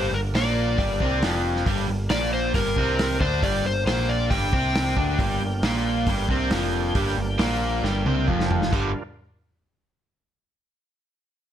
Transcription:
Already playing: G1 G2 G3 A#3 D4 A#4 C5
0.11 G1 G2 A#4
0.34 A#1 A#2 A#3 D5, snare, open hi-hat
0.78 G1 G2 G3, kick, open hi-hat
1.00 C2 C3 C4, kick
1.22 F1 F2 F3, snare, open hi-hat
1.56 snare
1.65 G1 G2 G3 A#3 D4 A#4, kick, open hi-hat
1.88 G1 G2
2.10 A#1 A#2 A#3 D5, snare, open hi-hat
2.34 C5
2.54 G1 G2 G3 A#4, kick, open hi-hat
2.76 C2 C3 C4, kick
2.99 snare, open hi-hat
3.20 D2 D3 D4 C5, kick
3.43 G1 G2 G3 D5, kick, open hi-hat
3.64 G1 G2 C5
3.86 A#1 A#2 A#3 C5, snare, open hi-hat
4.09 D5
4.30 G1 G2 G3 G5, kick, open hi-hat
4.53 C2 C3 C4, kick
4.75 snare, open hi-hat
4.96 D2 D3 D4, kick
5.18 G1 G2 G3 A#3 D4 A#4, kick, open hi-hat
5.40 G1 G2
5.63 A#1 A#2 A#3, snare, open hi-hat
6.07 G1 G2 G3, kick, open hi-hat
6.29 C2 C3 C4, kick
6.51 F1 F2 F3, snare, open hi-hat
6.95 G1 G2 G3, kick, open hi-hat
7.17 G1 G2
7.38 A#1 A#2 A#3, snare, open hi-hat
7.83 G1 G2 G3, snare
8.05 C2 C3 C4, mid tom
8.27 F1 F2 F3, kick
8.40 snare
8.51 floor tom
8.62 snare
8.71 G1 G2 D3 G3 D4 F4 A#4, kick, crash

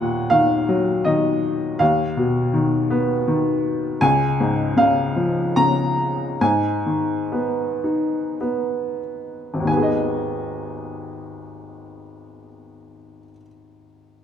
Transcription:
Already playing: D#2 A#2 F#5
0.30 D#3 F5
0.69 F#3
1.05 D#3 D#5
1.79 D#2 F5
2.17 B2
2.54 D#3
2.90 B3
3.28 D#3
4.01 C#2 G#5
4.40 G#2
4.77 C#3 F5
5.16 F3
5.56 C#3 A#5
6.41 G#2 G#5
6.86 D#3
7.32 B3
7.84 D#4
8.41 B3
9.54 G#1
9.60 D#2
9.65 D#3 G#5
9.71 B3
9.77 G#4
9.83 D#5

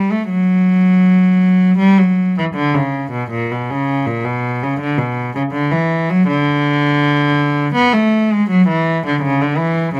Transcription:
0.11 A3
0.29 F#3
1.78 G3
1.98 F#3
2.38 E3
2.55 D3
2.74 C#3
3.12 B2
3.31 A#2
3.51 B2
3.70 C#3
4.06 A#2
4.25 B2
4.63 C#3
4.80 D3
4.98 B2
5.35 C#3
5.52 D3
5.71 E3
6.10 F#3
6.28 D3
7.75 B3
7.93 A3
8.33 G#3
8.50 F#3
8.68 E3
9.07 D3
9.22 C#3
9.42 D3
9.58 E3
9.95 C#3

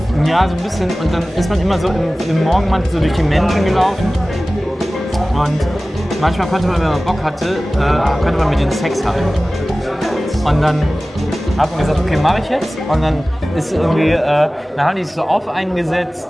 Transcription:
Already playing: G#1
0.08 A#3, muted clean electric guitar stroke, kick
0.23 C4, muted picked electric bass stroke, muted clean electric guitar stroke, ride bell
0.40 F2 G#3 D#4 G4 D5, kick
0.56 muted clean electric guitar stroke, snare, ride bell
0.72 F1 G#3, muted clean electric guitar stroke, snare
0.89 G#3 D#4 G4 C5, snare, ride bell
1.05 F2 G#3, kick, snare
1.21 muted clean electric guitar stroke, open hi-hat, ride bell
1.36 G1 F3 G#3 D#4 G4 D5
1.54 F1 F3, muted clean electric guitar stroke, kick, hi-hat pedal, ride bell
1.70 G#3 D#4 G4 C5, muted clean electric guitar stroke, snare
1.86 F1 G#3, muted clean electric guitar stroke, ride bell
2.03 muted clean electric guitar stroke
2.19 muted clean electric guitar stroke, snare, ride bell
2.36 G#3 D#4 G4 C5
2.52 G#1 G#3, muted clean electric guitar stroke, kick, ride bell
2.68 A#3, muted clean electric guitar stroke, kick
2.85 muted clean electric guitar stroke, kick, ride bell
3.01 C2 G#3 A#3 D#4 G4 D5, kick
3.17 G#1, muted clean electric guitar stroke, kick, snare, ride bell
3.33 F1 G#3, muted clean electric guitar stroke, kick, snare
3.49 F2 G#3 D#4 G4 C5, snare, ride bell
3.67 C2, snare
3.81 muted clean electric guitar stroke, open hi-hat, ride bell
3.98 G1 F3 G#3 D#4 G4 D5
4.14 F1 F3, muted clean electric guitar stroke, kick, hi-hat pedal, ride bell
4.29 G#3 D#4 G4 C5, muted clean electric guitar stroke, snare
4.47 F1 G#3, muted clean electric guitar stroke, ride bell
4.62 muted clean electric guitar stroke
4.79 muted clean electric guitar stroke, snare, ride bell
4.95 G#3 D#4 G4 C5
5.12 G#1 G#3, muted clean electric guitar stroke, kick, open hi-hat, ride bell
5.28 A#3, muted clean electric guitar stroke, kick
5.44 C4, muted clean electric guitar stroke, muted picked electric bass stroke, hi-hat pedal, ride bell
5.60 F2 G#3 D#4 G4 D5, kick
5.77 muted clean electric guitar stroke, snare, ride bell
5.94 F1 G#3, muted clean electric guitar stroke, snare
6.10 G#3 D#4 G4 C5, snare, ride bell
6.26 F2 G#3, muted clean electric guitar stroke, kick, snare
6.42 G#3 D#4 G4 C5, muted clean electric guitar stroke, open hi-hat, ride bell
6.59 G1 F3, muted clean electric guitar stroke
6.76 F1 F3, muted clean electric guitar stroke, kick, hi-hat pedal, ride bell
6.91 G#3 D#4 G4 C5, muted clean electric guitar stroke, snare
7.07 F1 G#3, muted clean electric guitar stroke, ride bell
7.24 muted clean electric guitar stroke
7.40 muted clean electric guitar stroke, snare, ride bell
7.56 G#3 D#4 G4 C5
7.73 C2 G#3, muted clean electric guitar stroke, kick, ride bell
7.88 A#3, muted clean electric guitar stroke, kick
8.05 G#3 D#4 G4 C5, muted picked electric bass stroke, kick, ride bell
8.22 F2 A#3, kick
8.38 muted clean electric guitar stroke, kick, snare, ride bell
8.54 C2 G#3 D#4 G4 C5, kick, snare
8.70 G#3 D#4 G4 C5, snare, ride bell
8.89 snare
9.03 A#1, muted clean electric guitar stroke, open hi-hat, ride bell
9.19 G1 F3 G#3 D#4 G4 D5
9.36 F1 F3, muted clean electric guitar stroke, kick, hi-hat pedal, ride bell
9.52 G#3 D#4 G4 C5, muted clean electric guitar stroke, snare
9.69 F1 G#3, muted clean electric guitar stroke, ride bell
9.85 muted clean electric guitar stroke
10.01 muted clean electric guitar stroke, snare, ride bell
10.17 G#3 D#4 G4 C5
10.33 G#1 G#3, muted clean electric guitar stroke, kick, open hi-hat, ride bell
10.50 A#3, muted clean electric guitar stroke, kick
10.66 C4, muted clean electric guitar stroke, muted picked electric bass stroke, hi-hat pedal, ride bell
10.82 F2 G#3 D#4 G4 D5, kick
10.98 muted clean electric guitar stroke, snare, ride bell
11.13 F1 G#3, muted clean electric guitar stroke, snare
11.28 G#3 D#4 G4 C5
11.32 snare, ride bell
11.48 F2 G#3, kick, snare
11.62 muted clean electric guitar stroke, open hi-hat, ride bell
11.78 G1 F3 G#3 D#4 G4 D5
11.94 F1 F3, muted clean electric guitar stroke, kick, hi-hat pedal, ride bell
12.11 G#3 D#4 G4 C5, muted clean electric guitar stroke, snare
12.28 F1 G#3, muted clean electric guitar stroke, ride bell
12.44 muted clean electric guitar stroke
12.61 muted clean electric guitar stroke, snare, ride bell
12.77 G#3 D#4 G4 C5
12.94 C2 A#3, muted clean electric guitar stroke, kick, ride bell
13.10 C4, muted clean electric guitar stroke, kick
13.26 muted clean electric guitar stroke, kick
13.42 F2 G#3 C4 D#4 G4 D5
13.58 muted clean electric guitar stroke
13.74 F2 A#3, muted clean electric guitar stroke
13.90 G#3 D#4 G4 C5
14.07 G1

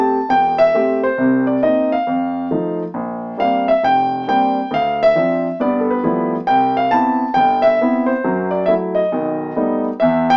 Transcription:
Already playing: A3 C4 G4 A5
0.29 E1 G5
0.58 E5
0.74 A3 C4 G4
1.03 C5
1.18 C2 C3
1.47 D5
1.62 A#3 C4 D#4 D#5
1.92 F5
2.07 F2
2.51 F3 A3 D#4
2.94 A#1
3.37 G3 A#3 C4 D4 F5
3.68 E5
3.83 F1 G5
4.27 G3 A#3 C4 D4 G5
4.71 D2 F5
5.03 E5
5.15 F3 C4 D4
5.60 G2 B3 D5
5.80 A4
5.91 B4
6.03 F3 G3 A3 B3 E4
6.47 C2 G5
6.77 F5
6.91 B3 C4 E4 A5
7.34 G1 G5
7.62 E5
7.81 B3 C4 E4
8.06 C5
8.24 F#2 F#3
8.51 D5
8.66 F#3 A3 E4 E5
8.95 D#5
9.12 B1 D#3
9.56 G3 A3 B3 D#4
10.00 E2 E5
10.30 G5

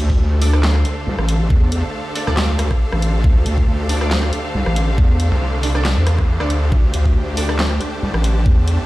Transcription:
Already playing: D3 A3 D4 G4 A4 C5
0.00 D2
0.10 kick
0.20 D2
0.42 D4 A4 D5, open hi-hat
0.53 D4 A4 D5, cross-stick
0.60 F5, snare, clap
0.75 cross-stick
0.85 closed hi-hat
1.07 C2
1.19 A1, cross-stick
1.29 closed hi-hat
1.50 E2, kick
1.72 closed hi-hat
2.15 D4 A4 D5, open hi-hat
2.27 D2 D4 A4 D5, cross-stick
2.37 snare, clap
2.59 cross-stick, closed hi-hat
2.71 kick, cross-stick
2.92 A1, cross-stick
3.02 closed hi-hat
3.24 D2, kick
3.46 D2, closed hi-hat
3.58 kick
3.68 D2
3.89 D4 A4 D5, open hi-hat
4.01 D4 A4 D5, cross-stick
4.11 snare, clap
4.23 cross-stick
4.33 closed hi-hat
4.55 C2
4.66 A1, cross-stick
4.76 closed hi-hat
4.98 E2, kick
5.20 closed hi-hat
5.32 C2
5.63 D4 A4 D5, open hi-hat
5.75 D4 A4 D5, cross-stick
5.85 snare, clap
5.97 E2
6.07 cross-stick, closed hi-hat
6.18 kick, cross-stick
6.40 D2 D4 A4 D5, cross-stick
6.50 closed hi-hat
6.72 D2 G4, kick
6.94 D2, closed hi-hat
7.06 kick
7.15 D2
7.37 D4 A4 D5, open hi-hat
7.49 D4 A4 D5, cross-stick
7.56 A5, snare, clap
7.71 cross-stick
7.81 closed hi-hat
8.02 C2
8.14 A1, cross-stick
8.24 closed hi-hat
8.46 E2, kick
8.68 closed hi-hat

